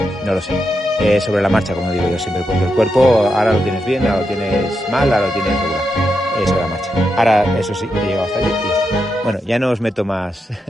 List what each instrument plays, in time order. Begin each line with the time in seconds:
0.01 double bass section F#1, cello section F#2, violin section D#5
0.49 double bass section F#1, cello section F#2, violin section C#4 A#4
0.99 double bass section F#1, cello section F#2, violin section C#4 A#4
1.48 double bass section F#1, cello section F#2, violin section C#4 A#4 C#5
1.74 violin section F5
1.98 double bass section F#1, cello section F#2, violin section C#4 A#4 F#5, viola section F#4
2.50 double bass section F#1, cello section F#2, violin section C#4 A#4
2.75 violin section A#5
3.01 double bass section F#1, cello section F#2, violin section C#4 A#4 G#5
3.51 double bass section F#1, cello section F#2, violin section C#4 A#4 F#5
4.00 cello section C#2, double bass section C#2, violin section C#4 B4 F5, viola section G#4
4.50 double bass section C#2, cello section C#2, violin section C#4 B4
4.98 double bass section C#2, cello section C#2, violin section C#4 B4, viola section C#5
5.46 double bass section C#2, cello section C#2, violin section C#4 B4
5.95 double bass section F#1, cello section F#2, violin section C#4 A#4
6.45 double bass section F#1, cello section F#2, violin section C#4 A#4
6.95 double bass section F#1, cello section F#2, violin section C#4 A#4, viola section B4
7.44 double bass section F#1, cello section F#2, violin section C#4 A#4, viola section A#4
7.92 double bass section G#1, cello section G#2, viola section G#4, violin section G#4 B4 D#5
8.42 double bass section G#1, cello section G#2, violin section G#4 B4, viola section A#4
8.92 double bass section G#1, cello section G#2, violin section G#4 B4, viola section B4